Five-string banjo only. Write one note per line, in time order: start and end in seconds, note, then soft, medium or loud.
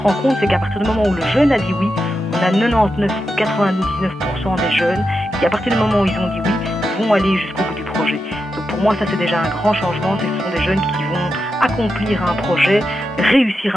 0.10 0.19 A3 medium
0.10 0.12 D4 medium
0.85 0.94 G3 medium
0.85 0.94 B3 medium
0.85 0.94 D4 medium
1.22 1.31 G3 medium
1.22 1.31 B3 medium
1.22 1.31 D4 medium
1.97 2.06 A3 medium
1.97 2.06 B3 medium
1.97 2.06 E4 medium
2.34 2.43 A3 medium
2.34 2.43 B3 medium
2.34 2.44 E4 medium
3.09 3.18 A3 medium
3.09 3.11 D4 medium
3.46 3.55 A3 medium
3.46 3.49 D4 medium
4.21 4.30 A3 medium
4.21 4.24 D4 medium
4.58 4.68 A3 medium
4.58 4.61 D4 medium
5.33 5.42 G3 medium
5.33 5.43 B3 medium
5.33 5.43 D4 medium
5.71 5.80 G3 medium
5.71 5.80 B3 medium
5.71 5.80 D4 medium
6.46 6.55 A3 medium
6.46 6.55 B3 medium
6.46 6.55 E4 medium
6.83 6.92 A3 medium
6.83 6.92 B3 medium
6.83 6.92 E4 medium
7.58 7.67 A3 medium
7.58 7.61 D4 medium
7.95 8.04 A3 medium
7.95 7.97 D4 medium
8.32 8.53 D4 medium
8.53 8.69 D4 medium
8.70 8.90 D4 medium
8.90 9.06 D4 medium
9.07 9.27 D4 medium
9.28 9.43 D4 medium
9.44 9.81 D4 medium
9.82 10.18 D4 medium
10.03 11.43 A3 medium
10.19 10.39 D4 medium
10.40 10.55 D4 medium
10.56 10.76 D4 medium
10.77 10.93 D4 medium
10.94 11.14 D4 medium
11.15 11.30 D4 medium
11.32 11.52 D4 medium
11.53 11.69 D4 medium
11.69 12.23 E4 medium
11.90 12.40 G4 medium
12.06 12.42 C#4 medium
12.27 13.33 A3 medium
12.44 12.80 C#4 medium
12.65 12.81 G4 medium
12.81 13.17 D4 medium
13.18 13.33 D4 medium